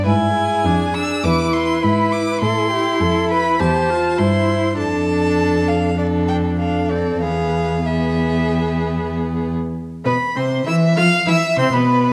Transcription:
0.05 G#2 E4 B4 G#5
0.34 G#4
0.64 F2 D4
0.94 D4 E6
1.24 E2 E4 B4 D6
1.53 C6
1.83 G#2 E4 B4 B5
2.12 D6
2.41 A2 E4 A4 C6
2.71 G4
3.00 F2 A4
3.30 B4 B5
3.60 E2 G4 C5 A5
3.89 F4
4.18 G2 E4 C5 C6
4.77 F2 D4 A4 A5
5.68 F5
5.97 D4 A4 D5
6.28 G5
6.59 D4 A4 F5
6.90 C4 D5
7.21 E2 B3 G#4 F5
7.86 B3 G#4 E5
10.05 B2 B3 B4 B5
10.36 C3 C4 C5 C6
10.66 E3 E4 E5 E6
10.97 F3 F4 F5 F6
11.26 E3 E4 E5 E6
11.57 C3 C4 C5 C6
11.73 B2 B3 B4 B5

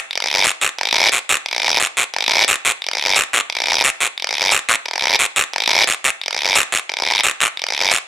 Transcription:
0.11 long guiro
0.44 short guiro
0.61 short guiro
0.79 long guiro
1.12 short guiro
1.29 short guiro
1.46 long guiro
1.80 short guiro
1.97 short guiro
2.14 long guiro
2.48 short guiro
2.65 short guiro
2.82 long guiro
3.16 short guiro
3.33 short guiro
3.50 long guiro
3.84 short guiro
4.00 short guiro
4.18 long guiro
4.51 short guiro
4.69 short guiro
4.86 long guiro
5.19 short guiro
5.36 short guiro
5.53 long guiro
5.87 short guiro
6.04 short guiro
6.21 long guiro
6.55 short guiro
6.72 short guiro
6.89 long guiro
7.23 short guiro
7.40 short guiro
7.57 long guiro
7.91 short guiro

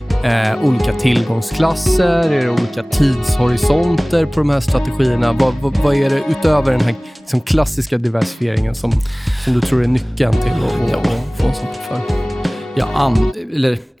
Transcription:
Already playing: G#1
0.07 G#2 G#3 B3 F#4 A#4, kick, closed hi-hat
0.30 closed hi-hat
0.45 closed hi-hat
0.66 closed hi-hat
0.79 F#1 G#4, kick, closed hi-hat
1.01 closed hi-hat
1.15 snare, closed hi-hat
1.50 G#1 G#2 G#3 D#4 F#4, closed hi-hat
1.70 closed hi-hat
1.85 G#2 G#3 D#4 F#4, kick, closed hi-hat
2.20 G#2 G#3 F#4 D#5, closed hi-hat
2.24 E4
2.41 closed hi-hat
2.57 snare, closed hi-hat
2.90 E1 G#2 G#3 F#4 D#5, kick, closed hi-hat
3.13 closed hi-hat
3.27 kick, closed hi-hat
3.49 closed hi-hat
3.62 G#4, kick, closed hi-hat
3.83 closed hi-hat
3.98 F#1, snare, closed hi-hat
4.33 A1, closed hi-hat
4.53 closed hi-hat
4.68 G#1 G3 C#4 D#4, kick, closed hi-hat
5.02 G3 C#4 D#4, closed hi-hat
5.23 closed hi-hat
5.40 snare, closed hi-hat
5.72 G3 C#4 D#4, kick, closed hi-hat
5.95 closed hi-hat
6.09 closed hi-hat
6.31 closed hi-hat
6.44 G1, kick, closed hi-hat
6.65 closed hi-hat
6.80 snare, closed hi-hat
7.15 closed hi-hat
7.35 closed hi-hat
7.50 G#1, kick, closed hi-hat
7.87 closed hi-hat
8.05 closed hi-hat
8.21 snare, closed hi-hat
8.42 closed hi-hat
8.57 F#1, kick, closed hi-hat
8.77 closed hi-hat
8.91 kick, closed hi-hat
9.27 kick, closed hi-hat
9.47 closed hi-hat
9.62 G#1, snare, closed hi-hat
9.84 closed hi-hat
9.97 A1, closed hi-hat
10.17 closed hi-hat
10.32 G#1 G#2 G#3 B3 F#4, kick, closed hi-hat
10.67 G#2 G#3 B3 F#4 G#4, closed hi-hat
10.88 closed hi-hat
11.04 snare, closed hi-hat
11.37 G#2 G#3 B3 F#4 A#4, kick, closed hi-hat
11.59 closed hi-hat
11.74 closed hi-hat
11.95 closed hi-hat
12.08 F#1 G#4, kick, closed hi-hat
12.30 closed hi-hat
12.44 snare, closed hi-hat
12.79 G#1 G#2 G#3 D#4 F#4, closed hi-hat
12.99 closed hi-hat
13.14 G#2 G#3 D#4 F#4, kick, closed hi-hat

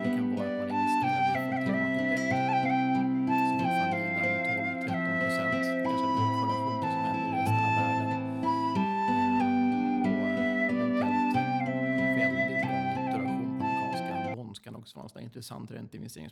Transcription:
Already playing: G3 D4 E5
0.04 B3
0.37 B3 D5
0.69 D4 A5
1.01 C3 G5
1.34 C4 E5
1.52 G5
1.57 E5
1.66 G3 D5
1.74 E5
1.98 D4
2.16 E4
2.30 C3 G5
2.48 A5
2.53 G5
2.63 C4 F5
2.70 G5
2.95 G3
3.27 E4 A5
3.59 F3 A5
3.64 G5
3.91 C4 F5
4.23 C4
4.88 F3 G5
4.94 E5
5.21 C4
5.52 C4
5.84 E4 B5
6.17 A2
6.49 C4
6.82 E3 A5
7.14 E4
7.33 G5
7.46 A2 A5
7.78 C4
8.11 E3
8.43 E4 B5
8.75 G3 A5
9.08 B3
9.40 B3 G5
9.72 D4
10.04 G3 E5
10.37 B3
10.69 B3 D5
11.01 D4 A5
11.34 C3 G5
11.60 F5
11.66 C4 E5
11.98 G3
12.30 E4
12.63 C3 A5
12.68 G5
12.95 C4 A5
13.07 G5
13.17 F5
13.25 G3 G5
13.60 E4 A5
13.92 F3 G5
14.11 A5
14.15 G5
14.24 C4 F5

